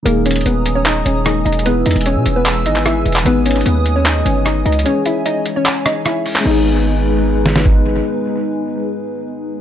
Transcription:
0.03 0.44 D#1 loud
0.03 1.22 D#3 medium
0.03 1.22 G#3 medium
0.03 0.21 A#3 medium
0.03 1.24 D#4 medium
0.03 0.21 A#4 loud
0.03 6.42 G#5 medium
0.03 1.64 A#5 medium
0.03 1.64 D#6 medium
0.03 closed hi-hat medium
0.08 1.24 G#4 medium
0.26 0.41 C#4 medium
0.26 0.41 C#5 medium
0.26 closed hi-hat medium
0.31 closed hi-hat medium
0.36 closed hi-hat medium
0.41 closed hi-hat soft
0.46 1.03 D#1 loud
0.46 0.74 B3 medium
0.46 0.74 B4 medium
0.46 closed hi-hat medium
0.66 closed hi-hat medium
0.75 0.84 C#4 medium
0.75 0.83 C#5 medium
0.86 1.02 D#4 medium
0.86 1.01 D#5 medium
0.86 clap loud
0.86 closed hi-hat medium
1.06 1.44 D#1 loud
1.06 1.21 C#4 medium
1.06 1.21 C#5 medium
1.06 closed hi-hat medium
1.24 1.65 D#3 soft
1.24 1.63 G#3 soft
1.24 1.66 A#3 soft
1.24 1.66 D#4 soft
1.24 1.42 D#4 medium
1.24 1.66 G#4 medium
1.24 1.41 D#5 medium
1.24 cross-stick medium
1.24 closed hi-hat medium
1.45 1.84 E1 loud
1.45 1.61 D#4 medium
1.45 1.61 D#5 medium
1.45 closed hi-hat soft
1.52 closed hi-hat medium
1.59 closed hi-hat medium
1.63 3.21 E3 medium
1.63 3.22 G#3 medium
1.63 3.22 B3 medium
1.63 1.82 B3 medium
1.63 3.23 E4 medium
1.63 4.83 B4 medium
1.63 1.81 B4 loud
1.63 3.24 E6 medium
1.63 closed hi-hat medium
1.68 3.24 G#4 medium
1.86 1.95 E2 loud
1.86 2.02 D#4 medium
1.86 2.01 D#5 medium
1.86 closed hi-hat medium
1.91 closed hi-hat medium
1.96 2.17 E1 loud
1.96 closed hi-hat medium
2.01 closed hi-hat soft
2.06 2.34 C#4 medium
2.06 2.34 C#5 medium
2.06 closed hi-hat medium
2.16 2.25 B2 loud
2.26 2.67 E1 loud
2.26 closed hi-hat medium
2.36 2.65 B3 medium
2.36 2.64 B4 medium
2.46 clap loud
2.46 closed hi-hat medium
2.66 3.04 G#1 loud
2.66 2.82 D#4 medium
2.66 2.81 D#5 medium
2.66 closed hi-hat medium
2.76 clap medium
2.86 3.24 E4 medium
2.86 3.23 E5 medium
2.86 cross-stick medium
2.86 closed hi-hat medium
3.06 3.25 E1 loud
3.06 closed hi-hat soft
3.06 open hi-hat medium
3.12 clap loud
3.12 closed hi-hat medium
3.19 4.81 D#3 medium
3.19 closed hi-hat medium
3.24 3.64 G#1 loud
3.24 4.82 G#3 medium
3.24 4.82 B3 medium
3.24 3.42 B3 medium
3.24 4.83 D#4 medium
3.24 4.84 G#4 medium
3.24 3.41 B4 loud
3.24 4.84 D#6 medium
3.24 closed hi-hat medium
3.46 3.62 C#4 medium
3.46 3.61 C#5 medium
3.46 closed hi-hat medium
3.51 closed hi-hat medium
3.56 closed hi-hat medium
3.61 closed hi-hat soft
3.66 4.23 D#2 loud
3.66 3.94 B3 medium
3.66 3.94 B4 medium
3.66 closed hi-hat medium
3.86 closed hi-hat medium
3.96 4.04 C#4 medium
3.96 4.03 C#5 medium
4.06 4.22 D#4 medium
4.06 4.21 D#5 medium
4.06 clap loud
4.06 closed hi-hat medium
4.25 4.64 G1 loud
4.25 4.41 C#4 medium
4.25 4.41 C#5 medium
4.25 closed hi-hat medium
4.46 4.62 D#4 medium
4.46 4.61 D#5 medium
4.46 cross-stick medium
4.46 closed hi-hat medium
4.65 4.85 C#2 loud
4.65 4.81 D#4 medium
4.65 4.81 D#5 medium
4.65 closed hi-hat soft
4.72 closed hi-hat medium
4.79 closed hi-hat medium
4.83 6.41 E3 medium
4.83 6.40 G#3 medium
4.83 6.42 C#4 medium
4.83 5.01 C#4 medium
4.83 5.01 C#5 medium
4.83 6.44 C#5 medium
4.83 closed hi-hat medium
4.88 6.44 G#4 medium
5.06 5.22 E4 medium
5.06 5.21 E5 medium
5.06 closed hi-hat medium
5.26 5.54 D#4 medium
5.26 5.54 D#5 medium
5.26 closed hi-hat medium
5.46 closed hi-hat medium
5.56 5.85 C#4 medium
5.56 5.84 C#5 medium
5.66 clap loud
5.66 closed hi-hat medium
5.86 6.02 D#4 medium
5.86 6.01 D#5 medium
5.86 cross-stick loud
5.86 closed hi-hat medium
6.06 6.44 E4 medium
6.06 6.43 E5 medium
6.06 cross-stick medium
6.06 closed hi-hat medium
6.26 open hi-hat medium
6.36 clap loud
6.41 9.61 G#3 medium
6.41 9.61 B3 medium
6.46 8.02 G#1 loud
6.46 9.61 G#3 medium
6.46 7.62 D#4 medium
6.46 9.61 D#4 medium
6.46 9.61 B4 medium
6.46 crash medium
6.51 9.61 G#4 medium
7.46 snare medium
7.56 snare medium
7.66 kick medium

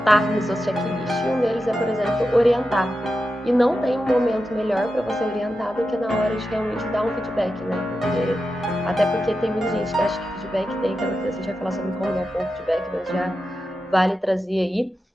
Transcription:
0.00 0.12 A#1 medium
0.00 0.11 A#2 medium
0.00 0.12 G#3 medium
0.00 0.12 A#3 soft
0.00 0.12 C#4 medium
0.00 0.11 C#5 medium
0.00 0.12 F5 medium
0.00 0.12 G5 medium
0.00 0.12 G#5 medium
0.10 2.01 F1 medium
0.10 2.01 F2 medium
0.10 1.04 G#4 medium
0.10 0.77 D#5 loud
0.74 1.05 F3 soft
0.74 1.05 G#3 soft
0.74 1.06 D#4 soft
0.74 1.09 G#5 medium
1.06 1.70 F3 medium
1.06 1.70 G#3 soft
1.06 1.71 D#4 medium
1.06 1.76 G5 loud
1.71 2.03 F3 soft
1.71 2.04 G#3 soft
1.71 2.04 D#4 medium
1.71 2.03 F5 medium
2.04 4.03 C2 medium
2.04 2.74 D#5 medium
2.04 3.01 G5 medium
2.70 3.02 G3 soft
2.70 3.02 C4 soft
2.70 3.03 D#4 soft
2.70 3.06 G#5 medium
3.03 3.70 G3 soft
3.03 3.71 C4 soft
3.03 3.71 D#4 medium
3.03 3.78 G5 medium
3.72 4.06 G3 soft
3.72 4.06 C4 soft
3.72 4.06 D#4 medium
4.06 6.05 G#1 medium
4.06 6.05 G#2 medium
4.06 5.06 C5 medium
4.06 4.72 D#5 medium
4.75 5.07 G#3 soft
4.75 5.08 C4 soft
4.75 5.08 D#4 medium
4.75 5.11 G#5 medium
5.09 5.74 G#3 soft
5.09 5.74 C4 soft
5.09 5.74 D#4 medium
5.09 6.05 C5 medium
5.09 6.13 G5 medium
5.75 6.08 G#3 medium
5.75 6.08 C4 soft
5.75 6.09 D#4 medium
6.09 8.00 A#1 medium
6.09 8.00 A#2 medium
6.09 7.04 C#5 medium
6.09 7.04 F5 medium
6.75 7.05 G#3 soft
6.75 7.05 A#3 soft
6.75 7.06 C#4 medium
7.06 7.69 G#3 medium
7.06 7.70 A#3 soft
7.06 7.70 C#4 medium
7.72 8.03 G#3 medium
7.72 8.03 A#3 medium
7.72 8.03 C#4 medium
8.01 9.95 F1 medium
8.01 9.95 F2 medium
8.01 8.96 G#4 medium
8.01 8.69 D#5 medium
8.63 8.99 G#5 loud
8.68 8.98 F3 medium
8.68 8.99 G#3 medium
8.68 8.99 D#4 medium
8.97 9.64 F3 medium
8.97 9.64 G#3 medium
8.97 9.64 D#4 medium
8.97 9.66 G5 loud
9.61 9.98 F5 medium
9.66 9.98 F3 soft
9.66 9.99 G#3 medium
9.66 9.99 D#4 medium
9.94 11.29 A#5 loud
9.99 12.02 G#1 medium
9.99 12.02 G#2 medium
9.99 11.32 D#5 medium
10.67 10.99 G#3 soft
10.67 11.00 A#3 soft
10.67 11.00 C4 medium
10.98 11.68 G#3 soft
10.98 11.68 A#3 soft
10.98 11.69 C4 medium
10.98 11.65 F5 medium
11.69 12.04 G#3 soft
11.69 12.05 A#3 soft
11.69 12.05 C4 soft
12.03 14.05 C#2 medium
12.03 13.05 C5 medium
12.03 12.38 D#5 medium
12.40 12.65 D#5 medium
12.67 12.74 D#5 soft
12.73 13.10 C#5 medium
13.06 14.06 F3 soft
13.06 14.06 C4 soft
13.06 14.06 C#4 soft
13.06 14.05 F4 soft
13.06 14.10 C5 medium

